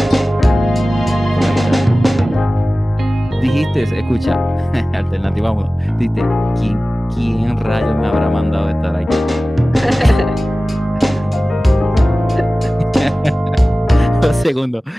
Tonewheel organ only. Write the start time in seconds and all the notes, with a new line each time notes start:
Already playing: G#4 D#5 F5 C6
0.42 F3 A#3 C4
10.04 G#3 D#5 G5 C6
11.99 A4 F5
13.89 G#4 D5 A#5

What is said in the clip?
vez con la guitarra? Dijiste, escucha, alternativa uno, dijiste, ¿quién, quién rayos me habrá mandado estar aquí? segundo,